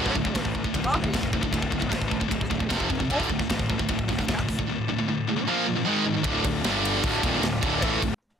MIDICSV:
0, 0, Header, 1, 5, 480
1, 0, Start_track
1, 0, Key_signature, -1, "minor"
1, 0, Tempo, 393701
1, 1868, Time_signature, 4, 2, 24, 8
1, 9930, End_track
2, 0, Start_track
2, 0, Title_t, "Pipe organ"
2, 0, Program_c, 0, 19
2, 7618, Note_on_c, 0, 65, 63
2, 7628, Note_on_c, 0, 74, 75
2, 7630, Note_on_c, 0, 50, 66
2, 7632, Note_on_c, 0, 57, 61
2, 8098, Note_off_c, 0, 65, 0
2, 8105, Note_off_c, 0, 57, 0
2, 8115, Note_on_c, 0, 67, 65
2, 8122, Note_on_c, 0, 55, 62
2, 8568, Note_off_c, 0, 74, 0
2, 8586, Note_off_c, 0, 67, 0
2, 8590, Note_off_c, 0, 55, 0
2, 8593, Note_on_c, 0, 57, 69
2, 8593, Note_on_c, 0, 74, 83
2, 8594, Note_on_c, 0, 65, 69
2, 9930, Note_off_c, 0, 50, 0
2, 9930, Note_off_c, 0, 57, 0
2, 9930, Note_off_c, 0, 65, 0
2, 9930, Note_off_c, 0, 74, 0
2, 9930, End_track
3, 0, Start_track
3, 0, Title_t, "Distorted electric guitar"
3, 0, Program_c, 1, 30
3, 0, Note_on_c, 1, 38, 88
3, 0, Note_on_c, 1, 45, 93
3, 0, Note_on_c, 1, 50, 95
3, 158, Note_off_c, 1, 38, 0
3, 165, Note_off_c, 1, 45, 0
3, 166, Note_off_c, 1, 50, 0
3, 190, Note_on_c, 1, 38, 58
3, 191, Note_on_c, 1, 45, 69
3, 309, Note_off_c, 1, 38, 0
3, 310, Note_off_c, 1, 45, 0
3, 323, Note_on_c, 1, 38, 63
3, 330, Note_on_c, 1, 45, 76
3, 417, Note_off_c, 1, 38, 0
3, 419, Note_off_c, 1, 45, 0
3, 431, Note_on_c, 1, 38, 75
3, 434, Note_on_c, 1, 45, 85
3, 646, Note_off_c, 1, 38, 0
3, 647, Note_off_c, 1, 45, 0
3, 671, Note_on_c, 1, 45, 81
3, 681, Note_on_c, 1, 38, 68
3, 778, Note_off_c, 1, 45, 0
3, 790, Note_off_c, 1, 38, 0
3, 792, Note_on_c, 1, 45, 79
3, 804, Note_on_c, 1, 38, 66
3, 898, Note_off_c, 1, 45, 0
3, 904, Note_off_c, 1, 38, 0
3, 913, Note_on_c, 1, 45, 91
3, 919, Note_on_c, 1, 38, 83
3, 1127, Note_off_c, 1, 38, 0
3, 1127, Note_off_c, 1, 45, 0
3, 1141, Note_on_c, 1, 38, 60
3, 1145, Note_on_c, 1, 45, 77
3, 1248, Note_off_c, 1, 38, 0
3, 1250, Note_off_c, 1, 45, 0
3, 1263, Note_on_c, 1, 38, 65
3, 1264, Note_on_c, 1, 45, 79
3, 1375, Note_off_c, 1, 38, 0
3, 1380, Note_off_c, 1, 45, 0
3, 1390, Note_on_c, 1, 38, 71
3, 1395, Note_on_c, 1, 45, 90
3, 1605, Note_off_c, 1, 38, 0
3, 1608, Note_off_c, 1, 45, 0
3, 1625, Note_on_c, 1, 45, 77
3, 1635, Note_on_c, 1, 38, 70
3, 1707, Note_off_c, 1, 45, 0
3, 1719, Note_off_c, 1, 38, 0
3, 1722, Note_on_c, 1, 45, 79
3, 1733, Note_on_c, 1, 38, 62
3, 1848, Note_off_c, 1, 45, 0
3, 1849, Note_off_c, 1, 38, 0
3, 1862, Note_on_c, 1, 45, 77
3, 1864, Note_on_c, 1, 38, 80
3, 2064, Note_off_c, 1, 45, 0
3, 2066, Note_off_c, 1, 38, 0
3, 2079, Note_on_c, 1, 45, 73
3, 2081, Note_on_c, 1, 38, 58
3, 2175, Note_off_c, 1, 45, 0
3, 2186, Note_off_c, 1, 38, 0
3, 2189, Note_on_c, 1, 45, 74
3, 2201, Note_on_c, 1, 38, 62
3, 2291, Note_off_c, 1, 38, 0
3, 2294, Note_off_c, 1, 45, 0
3, 2306, Note_on_c, 1, 38, 77
3, 2309, Note_on_c, 1, 45, 74
3, 2521, Note_off_c, 1, 45, 0
3, 2535, Note_on_c, 1, 45, 76
3, 2537, Note_off_c, 1, 38, 0
3, 2552, Note_on_c, 1, 38, 67
3, 2666, Note_off_c, 1, 38, 0
3, 2666, Note_off_c, 1, 45, 0
3, 2680, Note_on_c, 1, 45, 75
3, 2681, Note_on_c, 1, 38, 60
3, 2764, Note_off_c, 1, 38, 0
3, 2768, Note_off_c, 1, 45, 0
3, 2779, Note_on_c, 1, 38, 71
3, 2782, Note_on_c, 1, 45, 90
3, 3020, Note_off_c, 1, 38, 0
3, 3021, Note_off_c, 1, 45, 0
3, 3048, Note_on_c, 1, 45, 73
3, 3051, Note_on_c, 1, 38, 64
3, 3155, Note_off_c, 1, 38, 0
3, 3156, Note_off_c, 1, 45, 0
3, 3170, Note_on_c, 1, 38, 66
3, 3171, Note_on_c, 1, 45, 68
3, 3273, Note_off_c, 1, 38, 0
3, 3278, Note_on_c, 1, 41, 93
3, 3282, Note_off_c, 1, 45, 0
3, 3287, Note_on_c, 1, 48, 85
3, 3291, Note_on_c, 1, 53, 95
3, 3513, Note_off_c, 1, 48, 0
3, 3516, Note_off_c, 1, 41, 0
3, 3525, Note_off_c, 1, 53, 0
3, 3528, Note_on_c, 1, 48, 83
3, 3531, Note_on_c, 1, 41, 66
3, 3631, Note_off_c, 1, 48, 0
3, 3639, Note_off_c, 1, 41, 0
3, 3646, Note_on_c, 1, 48, 80
3, 3653, Note_on_c, 1, 41, 65
3, 3775, Note_off_c, 1, 48, 0
3, 3776, Note_off_c, 1, 41, 0
3, 3779, Note_on_c, 1, 45, 105
3, 3781, Note_on_c, 1, 38, 91
3, 3797, Note_on_c, 1, 50, 93
3, 4003, Note_off_c, 1, 45, 0
3, 4010, Note_off_c, 1, 38, 0
3, 4018, Note_off_c, 1, 50, 0
3, 4018, Note_on_c, 1, 45, 70
3, 4025, Note_on_c, 1, 38, 66
3, 4120, Note_off_c, 1, 45, 0
3, 4133, Note_off_c, 1, 38, 0
3, 4135, Note_on_c, 1, 45, 72
3, 4147, Note_on_c, 1, 38, 59
3, 4247, Note_off_c, 1, 45, 0
3, 4248, Note_off_c, 1, 38, 0
3, 4262, Note_on_c, 1, 45, 87
3, 4263, Note_on_c, 1, 38, 72
3, 4481, Note_off_c, 1, 45, 0
3, 4482, Note_off_c, 1, 38, 0
3, 4511, Note_on_c, 1, 45, 85
3, 4522, Note_on_c, 1, 38, 77
3, 4596, Note_off_c, 1, 38, 0
3, 4599, Note_off_c, 1, 45, 0
3, 4611, Note_on_c, 1, 38, 67
3, 4614, Note_on_c, 1, 45, 74
3, 4720, Note_off_c, 1, 38, 0
3, 4726, Note_off_c, 1, 45, 0
3, 4734, Note_on_c, 1, 38, 69
3, 4740, Note_on_c, 1, 45, 96
3, 4957, Note_off_c, 1, 38, 0
3, 4960, Note_off_c, 1, 45, 0
3, 4977, Note_on_c, 1, 45, 84
3, 4985, Note_on_c, 1, 38, 66
3, 5087, Note_off_c, 1, 45, 0
3, 5091, Note_off_c, 1, 38, 0
3, 5101, Note_on_c, 1, 45, 74
3, 5106, Note_on_c, 1, 38, 55
3, 5218, Note_off_c, 1, 38, 0
3, 5225, Note_off_c, 1, 45, 0
3, 5232, Note_on_c, 1, 38, 74
3, 5238, Note_on_c, 1, 45, 91
3, 5446, Note_off_c, 1, 38, 0
3, 5449, Note_off_c, 1, 45, 0
3, 5467, Note_on_c, 1, 38, 67
3, 5467, Note_on_c, 1, 45, 93
3, 5576, Note_off_c, 1, 45, 0
3, 5585, Note_off_c, 1, 38, 0
3, 5591, Note_on_c, 1, 45, 78
3, 5600, Note_on_c, 1, 38, 65
3, 5705, Note_off_c, 1, 38, 0
3, 5710, Note_off_c, 1, 45, 0
3, 5720, Note_on_c, 1, 38, 71
3, 5733, Note_on_c, 1, 45, 83
3, 5930, Note_off_c, 1, 38, 0
3, 5937, Note_off_c, 1, 45, 0
3, 5956, Note_on_c, 1, 45, 71
3, 5959, Note_on_c, 1, 38, 57
3, 6060, Note_off_c, 1, 38, 0
3, 6064, Note_off_c, 1, 45, 0
3, 6074, Note_on_c, 1, 38, 60
3, 6079, Note_on_c, 1, 45, 74
3, 6182, Note_off_c, 1, 38, 0
3, 6184, Note_off_c, 1, 45, 0
3, 6197, Note_on_c, 1, 38, 77
3, 6198, Note_on_c, 1, 45, 83
3, 6409, Note_off_c, 1, 38, 0
3, 6409, Note_off_c, 1, 45, 0
3, 6432, Note_on_c, 1, 45, 80
3, 6439, Note_on_c, 1, 38, 70
3, 6525, Note_off_c, 1, 45, 0
3, 6532, Note_off_c, 1, 38, 0
3, 6539, Note_on_c, 1, 45, 76
3, 6547, Note_on_c, 1, 38, 56
3, 6664, Note_off_c, 1, 45, 0
3, 6667, Note_off_c, 1, 38, 0
3, 6679, Note_on_c, 1, 46, 98
3, 6688, Note_on_c, 1, 53, 98
3, 6693, Note_on_c, 1, 58, 101
3, 6899, Note_off_c, 1, 46, 0
3, 6904, Note_off_c, 1, 53, 0
3, 6906, Note_off_c, 1, 58, 0
3, 6922, Note_on_c, 1, 53, 80
3, 6933, Note_on_c, 1, 46, 63
3, 7014, Note_off_c, 1, 46, 0
3, 7016, Note_off_c, 1, 53, 0
3, 7028, Note_on_c, 1, 46, 59
3, 7031, Note_on_c, 1, 53, 71
3, 7148, Note_off_c, 1, 46, 0
3, 7150, Note_off_c, 1, 53, 0
3, 7155, Note_on_c, 1, 44, 88
3, 7162, Note_on_c, 1, 51, 91
3, 7180, Note_on_c, 1, 56, 104
3, 7377, Note_off_c, 1, 44, 0
3, 7377, Note_off_c, 1, 51, 0
3, 7390, Note_off_c, 1, 56, 0
3, 7392, Note_on_c, 1, 51, 82
3, 7402, Note_on_c, 1, 44, 69
3, 7506, Note_off_c, 1, 51, 0
3, 7507, Note_off_c, 1, 44, 0
3, 7521, Note_on_c, 1, 44, 61
3, 7521, Note_on_c, 1, 51, 84
3, 7608, Note_off_c, 1, 44, 0
3, 7613, Note_on_c, 1, 38, 94
3, 7628, Note_off_c, 1, 51, 0
3, 7631, Note_on_c, 1, 50, 114
3, 7633, Note_on_c, 1, 45, 106
3, 7853, Note_off_c, 1, 38, 0
3, 7862, Note_off_c, 1, 50, 0
3, 7863, Note_off_c, 1, 45, 0
3, 7876, Note_on_c, 1, 38, 57
3, 7880, Note_on_c, 1, 45, 68
3, 8064, Note_off_c, 1, 38, 0
3, 8066, Note_off_c, 1, 45, 0
3, 8110, Note_on_c, 1, 43, 95
3, 8113, Note_on_c, 1, 50, 103
3, 8130, Note_on_c, 1, 55, 112
3, 8581, Note_off_c, 1, 43, 0
3, 8583, Note_off_c, 1, 50, 0
3, 8591, Note_off_c, 1, 55, 0
3, 8593, Note_on_c, 1, 38, 96
3, 8602, Note_on_c, 1, 45, 112
3, 8614, Note_on_c, 1, 50, 101
3, 8812, Note_off_c, 1, 38, 0
3, 8817, Note_on_c, 1, 39, 90
3, 8818, Note_off_c, 1, 50, 0
3, 8819, Note_off_c, 1, 45, 0
3, 8823, Note_on_c, 1, 51, 102
3, 8824, Note_on_c, 1, 46, 106
3, 9055, Note_off_c, 1, 39, 0
3, 9058, Note_off_c, 1, 46, 0
3, 9058, Note_off_c, 1, 51, 0
3, 9070, Note_on_c, 1, 38, 72
3, 9072, Note_on_c, 1, 45, 76
3, 9261, Note_off_c, 1, 38, 0
3, 9262, Note_off_c, 1, 45, 0
3, 9302, Note_on_c, 1, 38, 99
3, 9305, Note_on_c, 1, 50, 99
3, 9315, Note_on_c, 1, 45, 111
3, 9526, Note_off_c, 1, 45, 0
3, 9536, Note_off_c, 1, 38, 0
3, 9539, Note_off_c, 1, 50, 0
3, 9540, Note_on_c, 1, 52, 112
3, 9541, Note_on_c, 1, 45, 99
3, 9548, Note_on_c, 1, 57, 116
3, 9760, Note_off_c, 1, 45, 0
3, 9770, Note_off_c, 1, 52, 0
3, 9772, Note_on_c, 1, 38, 59
3, 9775, Note_on_c, 1, 45, 78
3, 9780, Note_off_c, 1, 57, 0
3, 9930, Note_off_c, 1, 38, 0
3, 9930, Note_off_c, 1, 45, 0
3, 9930, End_track
4, 0, Start_track
4, 0, Title_t, "Picked electric bass"
4, 0, Program_c, 2, 34
4, 174, Note_on_c, 2, 26, 86
4, 334, Note_off_c, 2, 26, 0
4, 416, Note_on_c, 2, 33, 85
4, 731, Note_off_c, 2, 33, 0
4, 898, Note_on_c, 2, 26, 83
4, 1057, Note_off_c, 2, 26, 0
4, 1140, Note_on_c, 2, 26, 78
4, 1298, Note_off_c, 2, 26, 0
4, 1383, Note_on_c, 2, 29, 85
4, 1695, Note_off_c, 2, 29, 0
4, 1851, Note_on_c, 2, 26, 97
4, 2012, Note_off_c, 2, 26, 0
4, 2091, Note_on_c, 2, 26, 94
4, 2252, Note_off_c, 2, 26, 0
4, 2327, Note_on_c, 2, 33, 82
4, 2644, Note_off_c, 2, 33, 0
4, 2812, Note_on_c, 2, 26, 89
4, 2972, Note_off_c, 2, 26, 0
4, 3052, Note_on_c, 2, 26, 89
4, 3212, Note_off_c, 2, 26, 0
4, 3279, Note_on_c, 2, 29, 88
4, 3599, Note_off_c, 2, 29, 0
4, 3771, Note_on_c, 2, 26, 88
4, 3932, Note_off_c, 2, 26, 0
4, 4011, Note_on_c, 2, 26, 95
4, 4172, Note_off_c, 2, 26, 0
4, 4262, Note_on_c, 2, 33, 89
4, 4574, Note_off_c, 2, 33, 0
4, 4741, Note_on_c, 2, 26, 83
4, 4898, Note_off_c, 2, 26, 0
4, 4975, Note_on_c, 2, 26, 90
4, 5135, Note_off_c, 2, 26, 0
4, 5219, Note_on_c, 2, 29, 88
4, 5532, Note_off_c, 2, 29, 0
4, 7608, Note_on_c, 2, 26, 100
4, 7840, Note_off_c, 2, 26, 0
4, 7854, Note_on_c, 2, 26, 84
4, 8084, Note_off_c, 2, 26, 0
4, 8091, Note_on_c, 2, 31, 87
4, 8545, Note_off_c, 2, 31, 0
4, 8577, Note_on_c, 2, 26, 88
4, 8805, Note_off_c, 2, 26, 0
4, 8813, Note_on_c, 2, 27, 93
4, 9021, Note_off_c, 2, 27, 0
4, 9029, Note_on_c, 2, 26, 88
4, 9270, Note_off_c, 2, 26, 0
4, 9291, Note_on_c, 2, 26, 96
4, 9522, Note_off_c, 2, 26, 0
4, 9536, Note_on_c, 2, 33, 102
4, 9764, Note_off_c, 2, 33, 0
4, 9772, Note_on_c, 2, 26, 84
4, 9930, Note_off_c, 2, 26, 0
4, 9930, End_track
5, 0, Start_track
5, 0, Title_t, "Drums"
5, 70, Note_on_c, 9, 36, 86
5, 189, Note_off_c, 9, 36, 0
5, 189, Note_on_c, 9, 36, 85
5, 304, Note_off_c, 9, 36, 0
5, 304, Note_on_c, 9, 36, 81
5, 426, Note_off_c, 9, 36, 0
5, 427, Note_on_c, 9, 36, 90
5, 432, Note_on_c, 9, 53, 69
5, 441, Note_on_c, 9, 38, 114
5, 549, Note_off_c, 9, 36, 0
5, 550, Note_on_c, 9, 36, 77
5, 554, Note_off_c, 9, 53, 0
5, 563, Note_off_c, 9, 38, 0
5, 668, Note_off_c, 9, 36, 0
5, 668, Note_on_c, 9, 36, 84
5, 785, Note_off_c, 9, 36, 0
5, 785, Note_on_c, 9, 36, 78
5, 905, Note_off_c, 9, 36, 0
5, 905, Note_on_c, 9, 36, 82
5, 909, Note_on_c, 9, 53, 63
5, 1027, Note_off_c, 9, 36, 0
5, 1028, Note_on_c, 9, 36, 86
5, 1031, Note_off_c, 9, 53, 0
5, 1145, Note_off_c, 9, 36, 0
5, 1145, Note_on_c, 9, 36, 76
5, 1266, Note_off_c, 9, 36, 0
5, 1266, Note_on_c, 9, 36, 76
5, 1384, Note_off_c, 9, 36, 0
5, 1384, Note_on_c, 9, 36, 85
5, 1392, Note_on_c, 9, 53, 64
5, 1400, Note_on_c, 9, 38, 109
5, 1502, Note_off_c, 9, 36, 0
5, 1502, Note_on_c, 9, 36, 82
5, 1514, Note_off_c, 9, 53, 0
5, 1522, Note_off_c, 9, 38, 0
5, 1622, Note_off_c, 9, 36, 0
5, 1622, Note_on_c, 9, 36, 86
5, 1742, Note_off_c, 9, 36, 0
5, 1742, Note_on_c, 9, 36, 81
5, 1861, Note_off_c, 9, 36, 0
5, 1861, Note_on_c, 9, 36, 79
5, 1874, Note_on_c, 9, 53, 69
5, 1980, Note_off_c, 9, 36, 0
5, 1980, Note_on_c, 9, 36, 77
5, 1996, Note_off_c, 9, 53, 0
5, 2098, Note_off_c, 9, 36, 0
5, 2098, Note_on_c, 9, 36, 90
5, 2220, Note_off_c, 9, 36, 0
5, 2220, Note_on_c, 9, 36, 83
5, 2338, Note_off_c, 9, 36, 0
5, 2338, Note_on_c, 9, 36, 95
5, 2348, Note_on_c, 9, 53, 74
5, 2356, Note_on_c, 9, 38, 108
5, 2457, Note_off_c, 9, 36, 0
5, 2457, Note_on_c, 9, 36, 84
5, 2470, Note_off_c, 9, 53, 0
5, 2478, Note_off_c, 9, 38, 0
5, 2578, Note_off_c, 9, 36, 0
5, 2578, Note_on_c, 9, 36, 86
5, 2697, Note_off_c, 9, 36, 0
5, 2697, Note_on_c, 9, 36, 75
5, 2819, Note_off_c, 9, 36, 0
5, 2819, Note_on_c, 9, 36, 77
5, 2825, Note_on_c, 9, 53, 66
5, 2941, Note_off_c, 9, 36, 0
5, 2941, Note_on_c, 9, 36, 87
5, 2947, Note_off_c, 9, 53, 0
5, 3059, Note_off_c, 9, 36, 0
5, 3059, Note_on_c, 9, 36, 86
5, 3174, Note_off_c, 9, 36, 0
5, 3174, Note_on_c, 9, 36, 71
5, 3295, Note_off_c, 9, 36, 0
5, 3295, Note_on_c, 9, 36, 87
5, 3298, Note_on_c, 9, 53, 73
5, 3306, Note_on_c, 9, 38, 112
5, 3416, Note_off_c, 9, 36, 0
5, 3416, Note_on_c, 9, 36, 83
5, 3419, Note_off_c, 9, 53, 0
5, 3428, Note_off_c, 9, 38, 0
5, 3535, Note_off_c, 9, 36, 0
5, 3535, Note_on_c, 9, 36, 86
5, 3657, Note_off_c, 9, 36, 0
5, 3658, Note_on_c, 9, 36, 75
5, 3780, Note_off_c, 9, 36, 0
5, 3780, Note_on_c, 9, 36, 84
5, 3785, Note_on_c, 9, 53, 72
5, 3899, Note_off_c, 9, 36, 0
5, 3899, Note_on_c, 9, 36, 87
5, 3907, Note_off_c, 9, 53, 0
5, 4018, Note_off_c, 9, 36, 0
5, 4018, Note_on_c, 9, 36, 82
5, 4138, Note_off_c, 9, 36, 0
5, 4138, Note_on_c, 9, 36, 80
5, 4260, Note_off_c, 9, 36, 0
5, 4264, Note_on_c, 9, 36, 87
5, 4269, Note_on_c, 9, 53, 71
5, 4277, Note_on_c, 9, 38, 112
5, 4382, Note_off_c, 9, 36, 0
5, 4382, Note_on_c, 9, 36, 85
5, 4391, Note_off_c, 9, 53, 0
5, 4399, Note_off_c, 9, 38, 0
5, 4504, Note_off_c, 9, 36, 0
5, 4506, Note_on_c, 9, 36, 80
5, 4626, Note_off_c, 9, 36, 0
5, 4626, Note_on_c, 9, 36, 82
5, 4738, Note_on_c, 9, 53, 65
5, 4744, Note_off_c, 9, 36, 0
5, 4744, Note_on_c, 9, 36, 79
5, 4860, Note_off_c, 9, 53, 0
5, 4863, Note_off_c, 9, 36, 0
5, 4863, Note_on_c, 9, 36, 88
5, 4985, Note_off_c, 9, 36, 0
5, 4986, Note_on_c, 9, 36, 79
5, 5105, Note_off_c, 9, 36, 0
5, 5105, Note_on_c, 9, 36, 76
5, 5223, Note_on_c, 9, 53, 66
5, 5225, Note_off_c, 9, 36, 0
5, 5225, Note_on_c, 9, 36, 90
5, 5231, Note_on_c, 9, 38, 106
5, 5345, Note_off_c, 9, 53, 0
5, 5346, Note_off_c, 9, 36, 0
5, 5349, Note_on_c, 9, 36, 77
5, 5353, Note_off_c, 9, 38, 0
5, 5469, Note_off_c, 9, 36, 0
5, 5469, Note_on_c, 9, 36, 89
5, 5591, Note_off_c, 9, 36, 0
5, 5593, Note_on_c, 9, 36, 78
5, 5715, Note_off_c, 9, 36, 0
5, 7610, Note_on_c, 9, 51, 104
5, 7619, Note_on_c, 9, 36, 105
5, 7732, Note_off_c, 9, 51, 0
5, 7741, Note_off_c, 9, 36, 0
5, 7856, Note_on_c, 9, 51, 81
5, 7859, Note_on_c, 9, 36, 94
5, 7978, Note_off_c, 9, 51, 0
5, 7981, Note_off_c, 9, 36, 0
5, 8100, Note_on_c, 9, 51, 107
5, 8108, Note_on_c, 9, 38, 122
5, 8222, Note_off_c, 9, 51, 0
5, 8230, Note_off_c, 9, 38, 0
5, 8354, Note_on_c, 9, 51, 84
5, 8476, Note_off_c, 9, 51, 0
5, 8579, Note_on_c, 9, 51, 98
5, 8580, Note_on_c, 9, 36, 110
5, 8701, Note_off_c, 9, 51, 0
5, 8702, Note_off_c, 9, 36, 0
5, 8819, Note_on_c, 9, 36, 100
5, 8822, Note_on_c, 9, 51, 74
5, 8941, Note_off_c, 9, 36, 0
5, 8943, Note_off_c, 9, 51, 0
5, 9060, Note_on_c, 9, 51, 94
5, 9068, Note_on_c, 9, 38, 119
5, 9181, Note_off_c, 9, 51, 0
5, 9190, Note_off_c, 9, 38, 0
5, 9300, Note_on_c, 9, 36, 109
5, 9304, Note_on_c, 9, 51, 71
5, 9422, Note_off_c, 9, 36, 0
5, 9426, Note_off_c, 9, 51, 0
5, 9539, Note_on_c, 9, 36, 110
5, 9541, Note_on_c, 9, 51, 96
5, 9661, Note_off_c, 9, 36, 0
5, 9663, Note_off_c, 9, 51, 0
5, 9783, Note_on_c, 9, 36, 95
5, 9791, Note_on_c, 9, 51, 77
5, 9905, Note_off_c, 9, 36, 0
5, 9913, Note_off_c, 9, 51, 0
5, 9930, End_track
0, 0, End_of_file